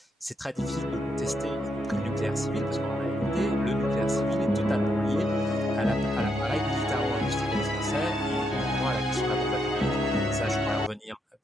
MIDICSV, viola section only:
0, 0, Header, 1, 2, 480
1, 0, Start_track
1, 0, Key_signature, 4, "minor"
1, 0, Tempo, 667408
1, 411, Time_signature, 4, 2, 24, 8
1, 1369, Tempo, 645856
1, 3289, Tempo, 677201
1, 5689, Tempo, 645856
1, 7913, End_track
2, 0, Start_track
2, 0, Title_t, "Viola section"
2, 0, Program_c, 0, 48
2, 412, Note_on_c, 0, 52, 23
2, 412, Note_on_c, 0, 64, 27
2, 637, Note_off_c, 0, 52, 0
2, 637, Note_off_c, 0, 64, 0
2, 655, Note_on_c, 0, 56, 22
2, 656, Note_on_c, 0, 61, 23
2, 896, Note_off_c, 0, 56, 0
2, 897, Note_off_c, 0, 61, 0
2, 899, Note_on_c, 0, 52, 26
2, 899, Note_on_c, 0, 64, 22
2, 1136, Note_off_c, 0, 52, 0
2, 1136, Note_off_c, 0, 64, 0
2, 1142, Note_on_c, 0, 56, 24
2, 1142, Note_on_c, 0, 61, 24
2, 1373, Note_on_c, 0, 64, 27
2, 1374, Note_off_c, 0, 56, 0
2, 1374, Note_off_c, 0, 61, 0
2, 1377, Note_on_c, 0, 52, 26
2, 1597, Note_off_c, 0, 64, 0
2, 1599, Note_off_c, 0, 52, 0
2, 1614, Note_on_c, 0, 56, 23
2, 1617, Note_on_c, 0, 61, 23
2, 1851, Note_on_c, 0, 52, 26
2, 1853, Note_on_c, 0, 64, 26
2, 1855, Note_off_c, 0, 56, 0
2, 1857, Note_off_c, 0, 61, 0
2, 2095, Note_off_c, 0, 52, 0
2, 2096, Note_off_c, 0, 64, 0
2, 2100, Note_on_c, 0, 56, 26
2, 2101, Note_on_c, 0, 61, 26
2, 2336, Note_on_c, 0, 52, 34
2, 2337, Note_off_c, 0, 56, 0
2, 2337, Note_off_c, 0, 61, 0
2, 2339, Note_on_c, 0, 64, 36
2, 2555, Note_off_c, 0, 52, 0
2, 2557, Note_off_c, 0, 64, 0
2, 2570, Note_on_c, 0, 61, 32
2, 2572, Note_on_c, 0, 56, 31
2, 2809, Note_off_c, 0, 61, 0
2, 2810, Note_off_c, 0, 56, 0
2, 2810, Note_on_c, 0, 52, 35
2, 2811, Note_on_c, 0, 64, 36
2, 3048, Note_on_c, 0, 56, 35
2, 3048, Note_on_c, 0, 61, 35
2, 3049, Note_off_c, 0, 52, 0
2, 3050, Note_off_c, 0, 64, 0
2, 3288, Note_on_c, 0, 52, 38
2, 3288, Note_on_c, 0, 64, 39
2, 3290, Note_off_c, 0, 56, 0
2, 3290, Note_off_c, 0, 61, 0
2, 3507, Note_off_c, 0, 52, 0
2, 3508, Note_off_c, 0, 64, 0
2, 3523, Note_on_c, 0, 56, 31
2, 3524, Note_on_c, 0, 61, 32
2, 3762, Note_on_c, 0, 52, 31
2, 3763, Note_on_c, 0, 64, 32
2, 3764, Note_off_c, 0, 56, 0
2, 3764, Note_off_c, 0, 61, 0
2, 4010, Note_on_c, 0, 56, 28
2, 4011, Note_on_c, 0, 61, 27
2, 4013, Note_off_c, 0, 52, 0
2, 4014, Note_off_c, 0, 64, 0
2, 4257, Note_off_c, 0, 56, 0
2, 4261, Note_off_c, 0, 61, 0
2, 4264, Note_on_c, 0, 68, 31
2, 4265, Note_on_c, 0, 56, 30
2, 4710, Note_off_c, 0, 56, 0
2, 4710, Note_off_c, 0, 68, 0
2, 4735, Note_on_c, 0, 63, 35
2, 4737, Note_on_c, 0, 66, 32
2, 4971, Note_on_c, 0, 61, 36
2, 4974, Note_off_c, 0, 63, 0
2, 5206, Note_off_c, 0, 66, 0
2, 5209, Note_on_c, 0, 64, 35
2, 5211, Note_on_c, 0, 56, 37
2, 5213, Note_off_c, 0, 61, 0
2, 5683, Note_on_c, 0, 63, 32
2, 5687, Note_off_c, 0, 64, 0
2, 5928, Note_on_c, 0, 61, 35
2, 5930, Note_off_c, 0, 63, 0
2, 6164, Note_on_c, 0, 60, 35
2, 6166, Note_on_c, 0, 63, 33
2, 6167, Note_off_c, 0, 61, 0
2, 6172, Note_off_c, 0, 56, 0
2, 6405, Note_off_c, 0, 63, 0
2, 6408, Note_on_c, 0, 68, 34
2, 6638, Note_off_c, 0, 60, 0
2, 6651, Note_on_c, 0, 63, 34
2, 7127, Note_off_c, 0, 68, 0
2, 7136, Note_on_c, 0, 68, 39
2, 7366, Note_off_c, 0, 68, 0
2, 7372, Note_on_c, 0, 66, 32
2, 7605, Note_on_c, 0, 61, 33
2, 7606, Note_off_c, 0, 63, 0
2, 7913, Note_off_c, 0, 61, 0
2, 7913, Note_off_c, 0, 66, 0
2, 7913, End_track
0, 0, End_of_file